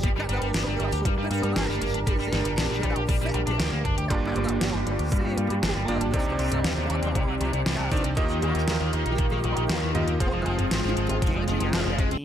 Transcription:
<<
  \new Staff \with { instrumentName = "Analog synth pad" } { \time 4/4 \key g \phrygian \tempo 4 = 118 << { bes'1~ | bes'1 | g'1~ | g'1 |
bes'1 | r1 | } \\ { <d' g'>1~ | <d' g'>1 | <bes f'>1 | <c c' d''>1 |
<ees f' g'>1 | <aes c'>1 | } >> }
  \new Staff \with { instrumentName = "Electric grand piano" } { \time 4/4 \key g \phrygian r1 | r1 | <g, bes d' f' g' d''>2.~ <g, bes d' f' g' d''>8 <bes d' f' g' d''>8 | <c c' d' ees' g' d''>2.~ <c c' d' ees' g' d''>8 <c' d' ees' g' d''>8 |
<ees bes ees' f' g' ees''>2.~ <ees bes ees' f' g' ees''>8 <bes ees' f' g' ees''>8 | <f f' aes' c''>2.~ <f f' aes' c''>8 r8 | }
  \new Staff \with { instrumentName = "Overdriven electric guitar" } { \clef bass \time 4/4 \key g \phrygian g16 g16 g16 g16 d'16 g16 g16 g'16 g16 g16 g16 g16 d'16 g16 bes16 d'16 | g16 g16 g16 g16 d'16 g16 g16 g'16 g16 g16 g16 d'16 g'16 bes16 d'16 g'16 | g16 g16 g16 g16 d'16 g16 g16 g'16 g16 g16 g16 g16 d'16 g16 bes16 d'16 | c16 c16 c16 c16 g16 c16 c16 c'16 c16 c16 c16 c16 g16 c16 ees16 g16 |
ees16 ees16 ees16 ees16 bes16 ees16 ees16 ees'16 ees16 ees16 ees16 ees16 bes16 ees16 g16 bes16 | f16 f16 f16 f16 c'16 f16 f16 f'16 f16 f16 f16 f16 c'16 f16 aes16 c'16 | }
  \new Staff \with { instrumentName = "Picked electric bass" } { \clef bass \time 4/4 \key g \phrygian g,,16 g,,16 g,,16 r16 g,,16 g,,16 g,,16 d,16 g,16 g,16 g,16 g,16 g,,16 g,,16 g,,16 g,,16 | g,,16 g,,16 g,,16 g,,16 bes,,16 bes,,16 bes,,16 bes,,16 bes,,16 bes,,16 bes,,16 bes,,16 d,16 d,16 d,16 d,16 | g,,16 g,,16 g,,16 g,,16 g,,16 g,,16 g,,16 d,16 g,16 g,16 g,16 g,16 g,,16 g,,16 g,,16 g,,16 | c,16 c,16 c,16 c,16 ees,16 ees,16 ees,16 ees,16 c,16 c,16 c,16 c,16 c,16 c,16 r16 c,16 |
ees,16 ees,16 ees,16 ees,16 ees,16 ees,16 ees,16 bes,,16 bes,,16 bes,,16 bes,,16 bes,,16 ees,16 ees,16 ees,16 ees,16 | f,,16 f,,16 f,,16 f,,16 aes,,16 aes,,16 aes,,16 aes,,16 f,,16 f,,16 f,,16 f,,16 f,,16 f,,16 f,,16 f,,16 | }
  \new DrumStaff \with { instrumentName = "Drums" } \drummode { \time 4/4 <hh bd>8 hh16 hh16 <hh sn>8 hh16 hh16 <hh bd>8 hh16 hh16 <hh sn>8 <hh toml>16 hh16 | <hh bd>8 <hh sn>16 <hh toml>16 <hh sn>8 <hh bd>16 hh16 <hh bd>8 hh16 hh16 <hh sn>8 <hh bd toml>16 hh16 | <hh bd>8 hh16 hh16 <hh sn>8 hh16 hh16 <hh bd>8 hh16 hh16 <hh sn>8 <hh toml>16 hh16 | <hh bd>8 hh16 <hh toml>16 <hh sn>8 hh16 hh16 <hh bd>8 hh16 hh16 <hh sn>8 <hh bd>16 hh16 |
<hh bd>8 hh16 hh16 <hh sn>8 hh16 hh16 <hh bd>8 hh16 hh16 <hh sn>8 <hh toml>16 hh16 | <hh bd>8 hh16 <hh toml>16 <hh sn>8 hh16 hh16 <hh bd>8 hh16 hh16 <hh sn>8 <hh bd>16 hh16 | }
>>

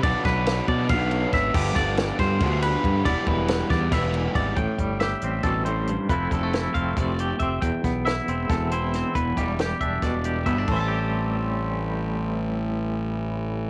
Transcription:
<<
  \new Staff \with { instrumentName = "Clean electric guitar" } { \time 7/8 \key a \minor \tempo 4 = 137 d''8 b'4 d''8 f''4 e''8 | g'8 d''4 c''4 b'4 | d''8 b'4 d''8 e''4 d''8 | g''4 e''4 a'8 c''4 |
b'8 a'4 f''8 d''4 e''8 | g''4 e''4 a'8 c''4 | b'8 g'4 e''8 d''4 e''8 | <a' c'' e'' a''>2.~ <a' c'' e'' a''>8~ |
<a' c'' e'' a''>2.~ <a' c'' e'' a''>8 | }
  \new Staff \with { instrumentName = "Clean electric guitar" } { \time 7/8 \key a \minor << { r2. r8 | r2. r8 | r2. r8 | r8 g8 g'8 c'2 |
<f a c' e'>8 g16 a16 e'8 c'4 g'8 c'8 | r8 b8 e'8 c'4 e'8 c'8 | r8 g8 g'8 d'4 g'8 b16 d'16 | <e g c' g'>2.~ <e g c' g'>8~ |
<e g c' g'>2.~ <e g c' g'>8 | } \\ { r2. r8 | r2. r8 | r2. r8 | a,2 b,8 a,8 g,8 |
f,2 c4. | e,2 e,4. | e,2 b,4. | a,2.~ a,8~ |
a,2.~ a,8 | } >> }
  \new Staff \with { instrumentName = "Overdriven electric guitar" } { \clef bass \time 7/8 \key a \minor <b, fis b d'>2 <b, fis b d'>4. | <g, d f b d'>2 <g, d f b d'>4. | <e g b e'>2 <e g b e'>4. | r2. r8 |
r2. r8 | r2. r8 | r2. r8 | r2. r8 |
r2. r8 | }
  \new Staff \with { instrumentName = "Fingered electric bass" } { \clef bass \time 7/8 \key a \minor b,,16 r16 b,,4 b,8 b,,4 gis,,8 | g,,8 g,,4 g,8 d,4 g,8 | e,,16 r16 e,,4 e,8 e,,4 gis,,8 | a,,16 r16 g,,4 a,,8 a,,4. |
f,,8 f,,4 f,,8 f,,4 f,,8 | e,,16 r16 b,,4 e,,8 e,,4. | e,,8 e,,4 e,,8 e,,4 g,,8 | a,,2.~ a,,8~ |
a,,2.~ a,,8 | }
  \new DrumStaff \with { instrumentName = "Drums" } \drummode { \time 7/8 <bd cymr>8 <bd cymr sn>8 <cymr sn>8 <bd cymr>8 <bd cymr>8 cymr8 <bd cymr sn>8 | <cymc bd>8 <bd cymr sn>8 <cymr sn>8 <bd cymr sn>8 <bd cymr>8 cymr8 <bd cymr>8 | <bd cymr>8 <bd cymr>8 <cymr sn>8 <bd cymr sn>8 <bd cymr sn>8 cymr8 <bd cymr>8 | <hh bd>8 <hh bd>8 <hh sn>8 hh8 <hh bd>8 hh8 hh8 |
<hh bd>8 <hh bd>8 <hh sn>8 <hh bd>8 <hh bd>8 hh8 <hh bd>8 | <hh bd>8 <hh bd sn>8 <hh sn>8 hh8 <hh bd sn>8 hh8 <hh sn>8 | <hh bd>8 <hh bd>8 <hh sn>8 <hh bd>8 <hh bd sn>8 hh8 <hh bd>8 | <cymc bd>4 r4 r4. |
r4 r4 r4. | }
>>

